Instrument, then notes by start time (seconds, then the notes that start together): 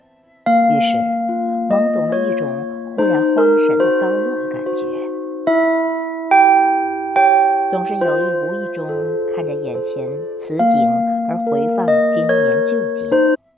handbells
0.46 A#3 F5
1.29 F4
1.71 D#5
2.12 F4 C#5
2.98 D#4 C5
3.38 A#4
3.80 F#4 C5
4.66 F#4 C5
5.47 E4 E5
6.31 G4 G5
7.16 G4 C#5 G5
8.01 F4 C5
8.89 A4
9.74 A4 C5
10.59 A#3 F5
11.47 A#4
11.88 D#5
12.29 A#4 C#5
13.12 D#4 C5